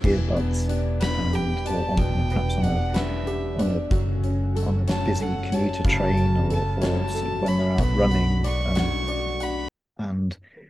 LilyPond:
<<
  \new Staff \with { instrumentName = "Violin" } { \time 6/8 \key e \dorian \tempo 4. = 62 r4. b''8 g''8 a''8 | g''4 fis''8 e''4 r8 | r4. a''8 fis''8 a''8 | a''4 a''8 a''4 b''8 |
b''4 cis'''4. b''8 | }
  \new Staff \with { instrumentName = "Upright piano" } { \time 6/8 \key e \dorian e8 b8 d'8 b'8 g'8 d'8 | b,8 b8 d'8 b'8 g'8 d'8 | fis8 cis'8 a'8 cis''8 a'8 cis''8 | cis8 cis'8 a'8 cis''8 a'8 cis''8 |
b8 fis'8 d''8 fis''8 d''8 fis''8 | }
  \new Staff \with { instrumentName = "Steel-string acoustic guitar" } { \time 6/8 \key e \dorian <e b d' g'>4 <e b d' g'>8 <e b d' g'>4 <b d' g'>8 | <e b d' g'>4 <e b d' g'>8 <e b d' g'>4 <b d' g'>8 | <fis, cis fis a cis' fis'>4 <fis a cis' fis'>8 <fis, cis fis a cis' fis'>4 <fis a cis' fis'>8 | <fis, cis fis a cis' fis'>4 <fis a cis' fis'>8 <fis, cis fis a cis' fis'>4 <fis a cis' fis'>8 |
<b, fis a d' fis'>4 <fis a d' fis'>8 <b, fis a d' fis'>4 <a d' fis'>8 | }
  \new Staff \with { instrumentName = "Fingered electric bass" } { \clef bass \time 6/8 \key e \dorian e,,2. | e,,2. | fis,,2. | fis,,2. |
b,,2. | }
  \new DrumStaff \with { instrumentName = "Drums" } \drummode { \time 6/8 <cymc bd>8 hh8 hh8 <hh sn>8 hh8 hh8 | <hh bd>8 hh8 hh8 <hh sn>8 hh8 hh8 | <hh bd>8 hh8 hh8 <hh sn>8 hh8 hh8 | <hh bd>8 hh8 hh8 <hh sn>8 hh8 hh8 |
<hh bd>8 hh8 hh8 <hh sn>8 hh8 hh8 | }
>>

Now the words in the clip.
earbuds, and or on you know perhaps on a on a on a busy commuter train or or sort of when they're out running. Um, and